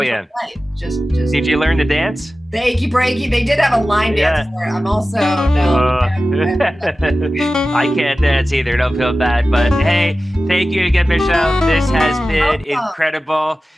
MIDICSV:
0, 0, Header, 1, 5, 480
1, 0, Start_track
1, 0, Key_signature, 1, "major"
1, 0, Tempo, 271862
1, 978, Time_signature, 4, 2, 24, 8
1, 22315, End_track
2, 0, Start_track
2, 0, Title_t, "Vibraphone"
2, 0, Program_c, 0, 11
2, 1475, Note_on_c, 0, 59, 50
2, 1489, Note_on_c, 0, 66, 45
2, 1493, Note_on_c, 0, 62, 46
2, 1506, Note_on_c, 0, 69, 55
2, 1726, Note_off_c, 0, 59, 0
2, 1733, Note_off_c, 0, 66, 0
2, 1735, Note_off_c, 0, 62, 0
2, 1742, Note_off_c, 0, 69, 0
2, 1965, Note_on_c, 0, 59, 48
2, 1970, Note_on_c, 0, 62, 42
2, 1986, Note_on_c, 0, 66, 38
2, 1994, Note_on_c, 0, 71, 53
2, 2410, Note_off_c, 0, 59, 0
2, 2418, Note_off_c, 0, 62, 0
2, 2426, Note_off_c, 0, 66, 0
2, 2429, Note_off_c, 0, 71, 0
2, 2431, Note_on_c, 0, 59, 47
2, 2444, Note_on_c, 0, 62, 43
2, 2449, Note_on_c, 0, 66, 42
2, 2458, Note_on_c, 0, 69, 51
2, 2686, Note_off_c, 0, 59, 0
2, 2692, Note_off_c, 0, 62, 0
2, 2694, Note_off_c, 0, 66, 0
2, 2699, Note_off_c, 0, 69, 0
2, 2909, Note_on_c, 0, 59, 49
2, 2922, Note_on_c, 0, 62, 45
2, 2927, Note_on_c, 0, 64, 44
2, 2946, Note_on_c, 0, 67, 53
2, 3165, Note_off_c, 0, 59, 0
2, 3172, Note_off_c, 0, 62, 0
2, 3174, Note_off_c, 0, 64, 0
2, 3184, Note_off_c, 0, 67, 0
2, 3384, Note_on_c, 0, 59, 39
2, 3392, Note_on_c, 0, 62, 38
2, 3413, Note_on_c, 0, 64, 37
2, 3418, Note_on_c, 0, 69, 46
2, 3643, Note_off_c, 0, 59, 0
2, 3648, Note_off_c, 0, 62, 0
2, 3658, Note_off_c, 0, 64, 0
2, 3660, Note_off_c, 0, 69, 0
2, 5301, Note_on_c, 0, 57, 39
2, 5313, Note_on_c, 0, 60, 35
2, 5319, Note_on_c, 0, 63, 36
2, 5337, Note_on_c, 0, 67, 42
2, 5565, Note_off_c, 0, 57, 0
2, 5571, Note_off_c, 0, 60, 0
2, 5574, Note_off_c, 0, 63, 0
2, 5583, Note_off_c, 0, 67, 0
2, 6544, Note_on_c, 0, 57, 47
2, 6561, Note_on_c, 0, 60, 42
2, 6568, Note_on_c, 0, 64, 42
2, 6582, Note_on_c, 0, 67, 51
2, 7189, Note_off_c, 0, 57, 0
2, 7198, Note_off_c, 0, 60, 0
2, 7201, Note_off_c, 0, 64, 0
2, 7208, Note_off_c, 0, 67, 0
2, 8191, Note_on_c, 0, 57, 45
2, 8205, Note_on_c, 0, 60, 39
2, 8210, Note_on_c, 0, 64, 38
2, 8219, Note_on_c, 0, 67, 43
2, 8676, Note_off_c, 0, 57, 0
2, 8683, Note_off_c, 0, 60, 0
2, 8685, Note_off_c, 0, 64, 0
2, 8689, Note_off_c, 0, 67, 0
2, 9915, Note_on_c, 0, 57, 54
2, 9918, Note_on_c, 0, 59, 52
2, 9940, Note_on_c, 0, 62, 48
2, 9950, Note_on_c, 0, 66, 59
2, 10096, Note_off_c, 0, 57, 0
2, 10097, Note_off_c, 0, 59, 0
2, 10108, Note_off_c, 0, 62, 0
2, 10113, Note_off_c, 0, 66, 0
2, 10872, Note_on_c, 0, 57, 62
2, 10885, Note_on_c, 0, 60, 60
2, 10887, Note_on_c, 0, 64, 55
2, 10907, Note_on_c, 0, 66, 65
2, 11516, Note_off_c, 0, 57, 0
2, 11522, Note_off_c, 0, 60, 0
2, 11523, Note_off_c, 0, 64, 0
2, 11533, Note_off_c, 0, 66, 0
2, 12336, Note_on_c, 0, 59, 48
2, 12342, Note_on_c, 0, 62, 46
2, 12363, Note_on_c, 0, 66, 44
2, 12377, Note_on_c, 0, 69, 54
2, 12968, Note_off_c, 0, 59, 0
2, 12971, Note_off_c, 0, 62, 0
2, 12981, Note_off_c, 0, 66, 0
2, 12988, Note_off_c, 0, 69, 0
2, 13765, Note_on_c, 0, 59, 56
2, 13778, Note_on_c, 0, 62, 51
2, 13789, Note_on_c, 0, 67, 62
2, 13793, Note_on_c, 0, 66, 52
2, 13941, Note_off_c, 0, 59, 0
2, 13948, Note_off_c, 0, 62, 0
2, 13953, Note_off_c, 0, 67, 0
2, 13955, Note_off_c, 0, 66, 0
2, 14441, Note_on_c, 0, 60, 57
2, 14452, Note_on_c, 0, 64, 53
2, 14456, Note_on_c, 0, 65, 51
2, 14477, Note_on_c, 0, 69, 60
2, 14699, Note_off_c, 0, 60, 0
2, 14704, Note_off_c, 0, 64, 0
2, 14707, Note_off_c, 0, 65, 0
2, 14718, Note_off_c, 0, 69, 0
2, 15669, Note_on_c, 0, 59, 55
2, 15683, Note_on_c, 0, 63, 46
2, 15693, Note_on_c, 0, 65, 48
2, 15698, Note_on_c, 0, 68, 58
2, 16311, Note_off_c, 0, 59, 0
2, 16318, Note_off_c, 0, 63, 0
2, 16323, Note_off_c, 0, 65, 0
2, 16326, Note_off_c, 0, 68, 0
2, 16636, Note_on_c, 0, 57, 53
2, 16649, Note_on_c, 0, 62, 54
2, 16657, Note_on_c, 0, 64, 51
2, 16675, Note_on_c, 0, 67, 58
2, 17273, Note_off_c, 0, 57, 0
2, 17280, Note_off_c, 0, 62, 0
2, 17283, Note_off_c, 0, 64, 0
2, 17293, Note_off_c, 0, 67, 0
2, 18248, Note_on_c, 0, 57, 57
2, 18261, Note_on_c, 0, 60, 52
2, 18272, Note_on_c, 0, 63, 52
2, 18287, Note_on_c, 0, 67, 64
2, 18967, Note_off_c, 0, 57, 0
2, 18973, Note_off_c, 0, 60, 0
2, 18978, Note_off_c, 0, 63, 0
2, 18986, Note_off_c, 0, 67, 0
2, 19510, Note_on_c, 0, 57, 55
2, 19522, Note_on_c, 0, 60, 52
2, 19531, Note_on_c, 0, 63, 52
2, 19545, Note_on_c, 0, 67, 62
2, 19685, Note_off_c, 0, 57, 0
2, 19691, Note_off_c, 0, 60, 0
2, 19696, Note_off_c, 0, 63, 0
2, 19703, Note_off_c, 0, 67, 0
2, 20942, Note_on_c, 0, 57, 50
2, 20962, Note_on_c, 0, 59, 50
2, 20973, Note_on_c, 0, 62, 48
2, 20981, Note_on_c, 0, 66, 57
2, 21117, Note_off_c, 0, 57, 0
2, 21127, Note_off_c, 0, 59, 0
2, 21133, Note_off_c, 0, 62, 0
2, 21137, Note_off_c, 0, 66, 0
2, 22315, End_track
3, 0, Start_track
3, 0, Title_t, "Tenor saxophone"
3, 0, Program_c, 1, 66
3, 9194, Note_on_c, 1, 62, 66
3, 9445, Note_off_c, 1, 62, 0
3, 9477, Note_on_c, 1, 61, 58
3, 9684, Note_on_c, 1, 62, 59
3, 9710, Note_off_c, 1, 61, 0
3, 10143, Note_off_c, 1, 62, 0
3, 13052, Note_on_c, 1, 62, 66
3, 13296, Note_off_c, 1, 62, 0
3, 13313, Note_on_c, 1, 61, 68
3, 13518, Note_on_c, 1, 62, 62
3, 13545, Note_off_c, 1, 61, 0
3, 13980, Note_off_c, 1, 62, 0
3, 16891, Note_on_c, 1, 62, 67
3, 17132, Note_off_c, 1, 62, 0
3, 17141, Note_on_c, 1, 61, 59
3, 17340, Note_on_c, 1, 62, 65
3, 17366, Note_off_c, 1, 61, 0
3, 17806, Note_off_c, 1, 62, 0
3, 19761, Note_on_c, 1, 67, 66
3, 20001, Note_off_c, 1, 67, 0
3, 20011, Note_on_c, 1, 65, 74
3, 20215, Note_on_c, 1, 66, 76
3, 20241, Note_off_c, 1, 65, 0
3, 20484, Note_off_c, 1, 66, 0
3, 20498, Note_on_c, 1, 64, 80
3, 20705, Note_on_c, 1, 61, 70
3, 20732, Note_off_c, 1, 64, 0
3, 20946, Note_off_c, 1, 61, 0
3, 20957, Note_on_c, 1, 60, 60
3, 21131, Note_off_c, 1, 60, 0
3, 21181, Note_on_c, 1, 59, 66
3, 21870, Note_off_c, 1, 59, 0
3, 22315, End_track
4, 0, Start_track
4, 0, Title_t, "Upright bass"
4, 0, Program_c, 2, 32
4, 978, Note_on_c, 2, 31, 69
4, 1893, Note_off_c, 2, 31, 0
4, 1937, Note_on_c, 2, 38, 67
4, 2654, Note_off_c, 2, 38, 0
4, 2910, Note_on_c, 2, 36, 65
4, 3822, Note_off_c, 2, 36, 0
4, 3866, Note_on_c, 2, 40, 63
4, 4581, Note_off_c, 2, 40, 0
4, 4836, Note_on_c, 2, 41, 69
4, 5748, Note_off_c, 2, 41, 0
4, 5789, Note_on_c, 2, 36, 65
4, 6705, Note_off_c, 2, 36, 0
4, 6757, Note_on_c, 2, 38, 67
4, 7671, Note_off_c, 2, 38, 0
4, 7707, Note_on_c, 2, 45, 65
4, 8626, Note_off_c, 2, 45, 0
4, 8677, Note_on_c, 2, 43, 64
4, 9592, Note_off_c, 2, 43, 0
4, 9641, Note_on_c, 2, 38, 74
4, 10554, Note_off_c, 2, 38, 0
4, 10602, Note_on_c, 2, 42, 74
4, 11515, Note_off_c, 2, 42, 0
4, 11553, Note_on_c, 2, 41, 73
4, 12271, Note_off_c, 2, 41, 0
4, 12330, Note_on_c, 2, 39, 53
4, 12510, Note_off_c, 2, 39, 0
4, 12529, Note_on_c, 2, 40, 75
4, 13438, Note_off_c, 2, 40, 0
4, 13478, Note_on_c, 2, 47, 72
4, 14391, Note_off_c, 2, 47, 0
4, 14442, Note_on_c, 2, 38, 72
4, 15353, Note_off_c, 2, 38, 0
4, 15392, Note_on_c, 2, 37, 74
4, 15842, Note_off_c, 2, 37, 0
4, 15860, Note_on_c, 2, 37, 63
4, 16315, Note_off_c, 2, 37, 0
4, 16345, Note_on_c, 2, 36, 76
4, 17063, Note_off_c, 2, 36, 0
4, 17117, Note_on_c, 2, 43, 64
4, 17299, Note_off_c, 2, 43, 0
4, 17314, Note_on_c, 2, 43, 67
4, 18224, Note_off_c, 2, 43, 0
4, 18262, Note_on_c, 2, 41, 74
4, 19175, Note_off_c, 2, 41, 0
4, 19219, Note_on_c, 2, 36, 72
4, 19816, Note_off_c, 2, 36, 0
4, 19855, Note_on_c, 2, 33, 56
4, 19999, Note_off_c, 2, 33, 0
4, 20010, Note_on_c, 2, 30, 60
4, 20165, Note_off_c, 2, 30, 0
4, 20180, Note_on_c, 2, 31, 74
4, 21089, Note_off_c, 2, 31, 0
4, 21131, Note_on_c, 2, 35, 75
4, 21579, Note_off_c, 2, 35, 0
4, 21616, Note_on_c, 2, 30, 61
4, 22060, Note_off_c, 2, 30, 0
4, 22101, Note_on_c, 2, 31, 75
4, 22315, Note_off_c, 2, 31, 0
4, 22315, End_track
5, 0, Start_track
5, 0, Title_t, "Muted upright bass strokes"
5, 2725, Note_on_c, 9, 29, 27
5, 2901, Note_off_c, 9, 29, 0
5, 4650, Note_on_c, 9, 29, 26
5, 4827, Note_off_c, 9, 29, 0
5, 22315, End_track
0, 0, End_of_file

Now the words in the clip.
yeah. my life. Just, just. Did you learn to dance? The achy breaky. They did have a line yeah. dance for it. I'm also no. Uh, I can't dance either. Don't feel bad. But hey, thank you again, Michelle. This has been incredible,